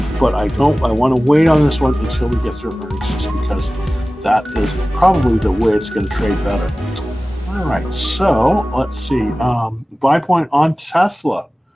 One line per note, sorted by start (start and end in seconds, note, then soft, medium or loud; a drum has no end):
0.00 0.04 G#3 medium
0.00 snare loud
0.00 closed hi-hat medium
0.11 0.51 G#1 loud
0.11 0.47 B3 medium
0.11 0.14 D#4 loud
0.11 0.47 E4 medium
0.11 0.47 F#4 medium
0.11 0.47 G#4 medium
0.11 0.47 D#5 loud
0.20 0.27 G#3 medium
0.20 closed hi-hat medium
0.30 0.38 F#4 medium
0.39 0.46 G#3 medium
0.39 closed hi-hat medium
0.49 0.76 G#2 loud
0.49 0.75 B3 medium
0.49 0.76 E4 medium
0.49 0.55 E4 medium
0.49 0.76 F#4 medium
0.49 0.76 G#4 medium
0.49 0.76 D#5 loud
0.49 kick medium
0.49 closed hi-hat medium
0.58 0.68 E4 medium
0.58 closed hi-hat medium
0.62 closed hi-hat medium
0.65 closed hi-hat medium
0.69 0.75 D#4 medium
0.78 0.91 B1 loud
0.78 0.82 G#3 medium
0.78 0.92 B3 medium
0.78 0.92 D#4 medium
0.78 0.92 F#4 medium
0.78 0.92 G#4 medium
0.78 0.92 D#5 loud
0.78 kick loud
0.78 closed hi-hat medium
0.88 0.92 D#4 loud
0.97 1.04 G#3 medium
0.97 closed hi-hat medium
1.08 1.13 F#4 loud
1.16 1.23 G#3 loud
1.16 closed hi-hat medium
1.27 1.35 G#4 medium
1.27 closed hi-hat medium
1.36 1.40 G#3 loud
1.36 1.46 F#6 medium
1.36 closed hi-hat soft
1.39 closed hi-hat medium
1.42 closed hi-hat medium
1.46 1.64 B1 loud
1.46 1.63 B3 medium
1.46 1.63 D#4 medium
1.46 1.55 F#4 loud
1.46 1.63 F#4 medium
1.46 1.63 G#4 medium
1.46 1.63 F#5 medium
1.46 high woodblock medium
1.55 1.59 G#3 medium
1.55 snare loud
1.55 closed hi-hat medium
1.66 2.02 B1 loud
1.66 2.02 B3 medium
1.66 2.02 D#4 medium
1.66 1.69 D#4 loud
1.66 2.02 F#4 medium
1.66 2.02 G#4 medium
1.66 2.02 D#5 loud
1.74 1.81 G#3 medium
1.74 closed hi-hat medium
1.85 1.91 F#4 loud
1.85 1.94 D#6 medium
1.94 2.01 G#3 loud
1.94 closed hi-hat medium
2.04 2.31 B1 loud
2.04 2.30 B3 medium
2.04 2.30 D#4 medium
2.04 2.30 F#4 medium
2.04 2.30 G#4 medium
2.04 2.13 G#4 medium
2.04 2.30 D#5 loud
2.04 closed hi-hat medium
2.13 2.17 G#3 loud
2.13 2.24 F#6 medium
2.13 kick loud
2.13 closed hi-hat medium
2.17 closed hi-hat medium
2.20 closed hi-hat medium
2.24 2.32 F#4 loud
2.32 2.45 B1 medium
2.32 2.37 G#3 medium
2.32 2.47 B3 loud
2.32 2.47 D#4 medium
2.32 2.47 F#4 medium
2.32 2.47 G#4 medium
2.32 2.47 D#5 loud
2.32 2.39 C#6 medium
2.32 kick loud
2.32 closed hi-hat medium
2.43 2.47 D#4 loud
2.43 2.49 C#6 medium
2.52 2.59 G#3 medium
2.52 closed hi-hat medium
2.62 2.68 F#4 loud
2.71 2.78 G#3 loud
2.71 closed hi-hat medium
2.82 2.90 G#4 medium
2.82 closed hi-hat medium
2.90 2.95 G#3 loud
2.90 3.01 B5 loud
2.90 kick medium
2.90 closed hi-hat soft
2.94 closed hi-hat medium
2.97 closed hi-hat medium
3.01 3.18 B1 loud
3.01 3.18 B3 medium
3.01 3.18 D#4 medium
3.01 3.09 F#4 loud
3.01 3.18 F#4 medium
3.01 3.18 G#4 medium
3.01 3.18 F#5 medium
3.01 high woodblock medium
3.10 3.14 G#3 medium
3.10 snare loud
3.10 closed hi-hat medium
3.20 3.57 B1 loud
3.20 3.57 B3 medium
3.20 3.24 D#4 loud
3.20 3.57 D#4 medium
3.20 3.57 F#4 medium
3.20 3.57 G#4 medium
3.20 3.57 D#5 loud
3.29 3.36 G#3 medium
3.29 3.72 C#6 medium
3.29 closed hi-hat medium
3.40 3.46 F#4 loud
3.49 3.56 G#3 loud
3.49 closed hi-hat medium
3.59 3.86 G1 loud
3.59 3.85 B3 medium
3.59 3.85 D4 medium
3.59 3.85 F#4 medium
3.59 3.85 G4 medium
3.59 3.67 G#4 medium
3.59 3.85 D5 loud
3.59 kick medium
3.59 closed hi-hat medium
3.68 3.72 B3 loud
3.68 closed hi-hat medium
3.71 closed hi-hat medium
3.74 3.87 G4 loud
3.74 closed hi-hat medium
3.87 4.00 G1 medium
3.87 4.02 B3 loud
3.87 3.91 B3 medium
3.87 4.02 D4 medium
3.87 4.02 F#4 medium
3.87 4.02 G4 medium
3.87 4.02 D5 loud
3.87 kick loud
3.87 closed hi-hat medium
3.98 4.01 F#4 loud
4.07 4.14 B3 medium
4.07 closed hi-hat medium
4.17 4.23 G4 loud
4.26 4.33 B3 loud
4.26 closed hi-hat medium
4.37 4.45 B4 medium
4.37 closed hi-hat medium
4.45 4.50 B3 loud
4.45 4.56 F#6 medium
4.45 closed hi-hat soft
4.49 closed hi-hat medium
4.52 closed hi-hat medium
4.56 4.73 G1 loud
4.56 4.73 B3 medium
4.56 4.73 D4 medium
4.56 4.73 F#4 medium
4.56 4.73 G4 medium
4.56 4.64 G4 loud
4.56 4.73 E5 medium
4.56 high woodblock medium
4.65 4.69 B3 medium
4.65 snare loud
4.65 closed hi-hat medium
4.75 5.15 G1 medium
4.75 5.11 B3 medium
4.75 5.11 D4 medium
4.75 5.11 F#4 medium
4.75 4.79 F#4 loud
4.75 5.11 G4 medium
4.75 5.11 D5 loud
4.84 4.91 B3 medium
4.84 closed hi-hat medium
4.95 5.00 G4 loud
4.95 5.03 D6 loud
5.03 5.10 B3 loud
5.03 closed hi-hat medium
5.14 5.40 G2 loud
5.14 5.40 B3 medium
5.14 5.40 D4 medium
5.14 5.40 F#4 medium
5.14 5.40 G4 medium
5.14 5.22 B4 medium
5.14 5.40 D5 loud
5.14 closed hi-hat medium
5.23 5.27 B3 loud
5.23 5.33 F#6 loud
5.23 kick loud
5.23 closed hi-hat medium
5.26 closed hi-hat medium
5.29 closed hi-hat medium
5.33 5.42 G4 loud
5.42 5.55 G#1 loud
5.42 5.46 G#3 medium
5.42 5.57 B3 loud
5.42 5.57 E4 medium
5.42 5.57 F#4 medium
5.42 5.57 G#4 medium
5.42 5.57 D#5 loud
5.42 kick loud
5.42 closed hi-hat medium
5.53 5.56 D#4 loud
5.61 5.68 G#3 medium
5.61 snare medium
5.61 closed hi-hat medium
5.72 5.78 E4 loud
5.72 5.81 F#6 medium
5.81 5.88 G#3 loud
5.81 closed hi-hat medium
5.91 6.00 F#4 medium
5.91 6.20 F#6 medium
5.91 closed hi-hat medium
6.00 6.04 G#3 loud
6.00 kick medium
6.00 closed hi-hat soft
6.04 closed hi-hat medium
6.07 6.28 B3 medium
6.07 6.28 E4 medium
6.07 6.28 F#4 medium
6.07 6.28 G#4 medium
6.07 6.28 E5 medium
6.07 closed hi-hat medium
6.11 6.28 G#1 loud
6.11 6.19 E4 loud
6.11 high woodblock medium
6.20 6.24 G#3 medium
6.20 snare loud
6.20 closed hi-hat medium
6.30 6.47 G#1 loud
6.30 6.47 B3 loud
6.30 6.34 D#4 loud
6.30 6.47 E4 medium
6.30 6.47 F#4 medium
6.30 6.47 G#4 medium
6.30 6.47 D#5 loud
6.39 6.43 B3 medium
6.39 closed hi-hat medium
6.49 6.79 G#1 loud
6.49 6.55 G#3 medium
6.49 6.76 B3 medium
6.49 6.76 E4 medium
6.49 6.76 F#4 medium
6.49 6.76 G#4 medium
6.49 6.76 C#5 medium
6.58 6.62 E4 medium
6.58 closed hi-hat medium
6.69 6.77 G#3 loud
6.69 kick medium
6.69 closed hi-hat medium
6.78 6.95 G#2 loud
6.78 6.88 B3 loud
6.78 6.95 B3 loud
6.78 6.95 E4 medium
6.78 6.95 F#4 medium
6.78 6.95 G#4 medium
6.78 6.95 D#5 loud
6.78 closed hi-hat medium
6.83 closed hi-hat medium
6.88 6.94 F#4 medium
6.88 closed hi-hat medium
6.92 closed hi-hat medium
6.97 9.53 B1 medium
6.97 9.53 G#3 medium
6.97 7.12 B3 medium
6.97 9.53 B3 medium
6.97 9.53 D#4 medium
6.97 7.12 D#4 medium
6.97 7.12 F#4 medium
6.97 7.12 G#4 medium
6.97 7.12 D#5 loud
6.97 downlifter medium
7.55 7.66 F#6 medium
7.65 7.82 B3 medium
7.65 7.82 D#4 medium
7.65 7.82 F#4 medium
7.65 7.82 G#4 medium
7.65 7.82 F#5 medium
7.74 snare loud
7.85 8.21 B3 medium
7.85 8.21 D#4 medium
7.85 8.21 F#4 medium
7.85 8.21 G#4 medium
7.85 8.21 D#5 medium
8.04 8.13 D#6 medium
8.24 8.50 B3 medium
8.24 8.50 D#4 medium
8.24 8.50 F#4 medium
8.24 8.50 G#4 medium
8.24 8.50 D#5 medium
8.32 8.43 F#6 medium
8.52 8.66 B3 medium
8.52 8.66 D#4 medium
8.52 8.67 F#4 medium
8.52 8.67 G#4 medium
8.52 8.66 D#5 loud
8.52 8.59 C#6 medium
8.62 8.68 C#6 medium
9.10 9.20 B5 medium
9.20 9.37 B3 medium
9.20 9.37 D#4 medium
9.20 9.37 F#4 medium
9.20 9.37 G#4 medium
9.20 9.37 F#5 medium
9.29 snare loud
9.40 9.53 B3 medium
9.40 9.53 D#4 medium
9.40 9.53 F#4 medium
9.40 9.53 G#4 medium
9.40 9.53 D#5 medium
9.49 9.53 C#6 medium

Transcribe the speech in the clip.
but I don't. I want to wait on this one until we get through earnings, just because that is probably the way it's going to trade better. All right, so let's see. Um, buy point on Tesla.